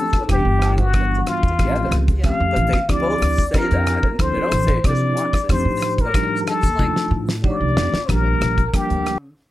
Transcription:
Already playing: F3 A3 C4 D4 G4 A4
0.13 muted upright bass stroke, kick, cross-stick, closed hi-hat
0.29 E1 E3 G3 B3 D4 G4, kick, cross-stick, closed hi-hat
0.45 G1
0.62 cross-stick, closed hi-hat
0.78 F#4, kick, closed hi-hat
0.94 E3 G3 B3 D4 F#4, kick, cross-stick, closed hi-hat
1.27 F4, cross-stick, closed hi-hat
1.43 E2, kick, closed hi-hat
1.58 A1 F3 A3 C4 C#4 G4, kick, cross-stick, closed hi-hat
1.76 closed hi-hat
1.91 C#2, cross-stick, closed hi-hat
2.08 kick, closed hi-hat
2.24 F3 A3 C4 C#4 G4 F5, kick, cross-stick, closed hi-hat
2.40 F2
2.56 A1, closed hi-hat
2.73 kick, cross-stick
2.89 D2 F3 C4 D4 E4 G4 D5, kick, cross-stick, closed hi-hat
3.22 D2, cross-stick, closed hi-hat
3.38 kick, closed hi-hat
3.54 F3 C4 D4 E4 G4 A#4, kick, cross-stick, closed hi-hat
3.71 F2, closed hi-hat
3.87 cross-stick, closed hi-hat
4.03 kick
4.19 D2 F3 C4 D4 E4 A4 C5, kick, cross-stick, closed hi-hat
4.36 muted upright bass stroke
4.52 A1, cross-stick, closed hi-hat
4.68 kick, closed hi-hat
4.84 C3 F3 C4 D4 E4 G4 D5, kick, cross-stick, closed hi-hat
5.17 closed hi-hat
5.33 muted upright bass stroke, kick, cross-stick, closed hi-hat
5.49 F2 F3 A3 D4 D#4 G4 C5, kick, cross-stick, closed hi-hat
5.65 A2
5.82 cross-stick, closed hi-hat
5.98 A#4, kick, closed hi-hat
6.14 F3 G3 D4 D#4 G4, kick, cross-stick, closed hi-hat
6.47 A4, cross-stick, closed hi-hat
6.63 D#2, kick, closed hi-hat
6.79 F3 A3 D4 D#4 F4, kick, high tom
6.96 snare
7.11 A2
7.29 snare
7.44 F3 A3 D4 D#4 G4 D5, kick
7.61 C2
7.77 F2, snare
7.93 muted upright bass stroke, snare
8.09 A#1 F3 G3 A#3 D4 G4 A#4, kick, cross-stick, closed hi-hat
8.41 A#1, cross-stick, closed hi-hat
8.58 kick, closed hi-hat
8.74 F3 G3 A#3 D4 G4 A#4, kick, cross-stick, closed hi-hat
8.90 D2, closed hi-hat
9.06 cross-stick, closed hi-hat

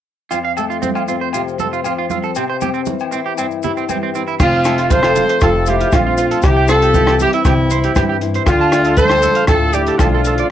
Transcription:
0.31 F2 F4, muted conga, low agogo, maracas
0.45 F5
0.57 A3 A4, muted conga, low agogo, maracas
0.70 F4, maracas
0.82 F3 C4, high conga, maracas
0.95 F4, low agogo, maracas
1.08 C4 F4, maracas
1.21 C5
1.33 C3 F4, muted conga, low agogo, maracas
1.48 maracas
1.59 A4 C5, high conga, maracas
1.73 F4, maracas
1.84 F3 F4, low agogo, maracas
1.98 F4
2.10 C4 F4, muted conga, high conga, maracas
2.23 A4, maracas
2.35 C3 C4, muted conga, low agogo, maracas
2.49 C5
2.61 C4 G4, muted conga, high conga, low agogo, maracas
2.74 C4, maracas
2.86 E3, high conga, maracas
2.99 low agogo, maracas
3.12 C4 E4, maracas
3.26 G4
3.37 G2 C4, muted conga, low agogo, maracas
3.51 maracas
3.63 E4 G4, low conga, maracas
3.77 C4, maracas
3.89 E3 C4, high conga, low agogo, maracas
4.03 C4
4.15 C4 E4, muted conga, maracas
4.27 E4, maracas
4.40 F1 F2 C4 F4, kick, cross-stick, crash, low agogo, maracas
4.53 F5
4.64 A3 A4, cross-stick, closed hi-hat, muted conga, low agogo, maracas
4.78 F4, closed hi-hat
4.90 F3 F4 A4 C5, kick, closed hi-hat, high conga, maracas
5.03 F4, cross-stick, low agogo
5.16 F4, closed hi-hat, muted conga, high conga, maracas
5.29 C5, closed hi-hat
5.40 F1 C3 C4 F4 A4, kick, cross-stick, closed hi-hat, muted conga, low agogo, maracas
5.66 A3 E4 F4 G4, closed hi-hat, maracas
5.80 F4, closed hi-hat
5.92 A#1 F3 C4 F4, kick, cross-stick, closed hi-hat, high conga, low agogo, maracas
6.07 F4
6.17 C4 F4, closed hi-hat, maracas
6.31 A4, closed hi-hat
6.42 C2 C3 E4 G4, muted clean electric guitar stroke, kick, cross-stick, closed hi-hat, muted conga, low agogo, maracas
6.57 G5
6.68 C4 F4 A4 C5, cross-stick, closed hi-hat, muted conga, low agogo, maracas
6.82 G4, closed hi-hat
6.94 E3 G4, kick, closed hi-hat, high conga, maracas
7.07 G4, cross-stick, low agogo
7.20 E4 G4, closed hi-hat, muted conga, high conga, maracas
7.33 C4 E4 E5, closed hi-hat
7.45 C2 G2 C4 G4, kick, cross-stick, closed hi-hat, low agogo, maracas
7.70 C4 C5, closed hi-hat, maracas
7.84 G4, closed hi-hat
7.95 G2 E3 G4, kick, cross-stick, closed hi-hat, high conga, low agogo, maracas
8.09 G4
8.21 E4, closed hi-hat
8.34 C5, closed hi-hat
8.46 D2 D3 D4 F4, muted clean electric guitar stroke, kick, cross-stick, closed hi-hat, low agogo, maracas
8.61 A5
8.72 A3 D5, cross-stick, closed hi-hat, muted conga, low agogo, maracas
8.84 A4, closed hi-hat
8.97 F3 A4 C5, kick, closed hi-hat, high conga, maracas
9.10 A4, cross-stick, low agogo
9.22 A4, closed hi-hat, muted conga, high conga, maracas
9.35 F5, closed hi-hat
9.47 D2 A2 D4 F4 A4, kick, cross-stick, closed hi-hat, low agogo, maracas
9.73 A3 E4 G4 D5, closed hi-hat, maracas
9.87 A4, closed hi-hat
9.98 B1 F3 D4 F4 A4, kick, cross-stick, closed hi-hat, high conga, low agogo, maracas
10.14 A4
10.25 D4 A4, closed hi-hat, maracas
10.38 D5, closed hi-hat

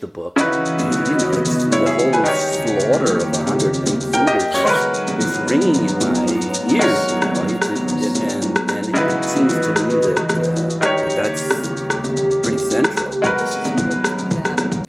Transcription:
0.36 C#2 C#3 E3 B3 C#4 D#4 E4 F#4 D#5, low conga, shaker
0.41 B4
0.53 shaker
0.65 shaker
0.79 low bongo, shaker
0.92 high bongo, low conga, shaker
1.05 shaker
1.19 shaker
1.33 low bongo, shaker
1.45 low conga, shaker
1.59 shaker
1.72 E4 C#5, high bongo, low bongo, shaker
1.86 G#4 E5, shaker
1.99 high bongo, shaker
2.13 B4 G#5, shaker
2.24 D#2 D#3 D#4 G4, shaker
2.28 C#5
2.40 shaker
2.53 low conga, shaker
2.67 shaker
2.80 shaker
2.93 low bongo, shaker
3.06 high bongo, low conga, shaker
3.20 shaker
3.34 shaker
3.47 low bongo, shaker
3.60 low conga, shaker
3.74 shaker
3.86 high bongo, low bongo, shaker
4.01 shaker
4.13 A#4 G5, high bongo, shaker
4.27 G4 D#5, shaker
4.40 shaker
4.54 C#5, shaker
4.65 G#2 F#3 G#3 B3 F#4 A#4 A#5, low conga, shaker
4.69 B4
4.81 shaker
4.94 shaker
5.07 low bongo, shaker
5.21 high bongo, low conga, shaker
5.34 shaker
5.48 shaker
5.61 low bongo, shaker
5.74 low conga, shaker
5.88 shaker
6.01 high bongo, low bongo, shaker
6.15 shaker
6.28 high bongo, shaker
6.42 shaker
6.54 shaker
6.69 shaker
6.79 G#3 F#4 A#4, low conga, shaker
6.84 C#5
6.95 low bongo, shaker
7.08 shaker
7.22 cross-stick, low bongo, shaker
7.35 high bongo, low conga, shaker
7.48 shaker
7.62 cross-stick, shaker
7.75 low bongo, shaker
7.88 low conga, shaker
8.02 shaker
8.15 high bongo, low bongo, shaker
8.29 shaker
8.42 high bongo, shaker
8.56 cross-stick, shaker
8.68 cross-stick, shaker
8.83 shaker
8.93 C#2 C#3 E3 G#3 D#4 E4 F#4 B4 D#5, low conga, shaker
8.98 B4
9.10 shaker
9.23 shaker
9.36 low bongo, shaker
9.49 high bongo, low conga, shaker
9.62 shaker
9.76 cross-stick, shaker
9.90 low bongo, shaker
10.02 low conga, shaker
10.17 cross-stick, shaker
10.29 cross-stick, high bongo, low bongo, shaker
10.44 shaker
10.56 high bongo, shaker
10.70 shaker
10.81 D#2 C#3 D#3 D#4 G4, cross-stick, shaker
10.85 C#5
10.98 shaker
11.10 low conga, shaker
11.24 shaker
11.37 shaker
11.50 cross-stick, low bongo, shaker
11.63 high bongo, low conga, shaker
11.77 shaker
11.90 cross-stick, shaker
12.04 low bongo, shaker
12.17 low conga, shaker
12.31 shaker
12.44 high bongo, low bongo, shaker
12.58 shaker
12.70 high bongo, shaker
12.84 cross-stick, shaker
12.97 cross-stick, shaker
13.12 shaker
13.22 G#2 F#3 G#3 B3 F#4 A#4 A#5, kick, low conga, shaker
13.27 B4
13.38 shaker
13.51 shaker
13.64 low bongo, shaker
13.78 kick, high bongo, low conga, shaker
13.91 shaker
14.04 cross-stick, shaker
14.18 low bongo, shaker
14.31 kick, low conga, shaker
14.45 cross-stick, shaker
14.58 cross-stick, high bongo, low bongo, shaker
14.72 kick, shaker

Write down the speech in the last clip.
the book, you know, it's the whole slaughter of 108 suitors is is ringing in my ears. You know, of It- it- course. and and and it seems to me that uh, that that's pretty central. This is a book that,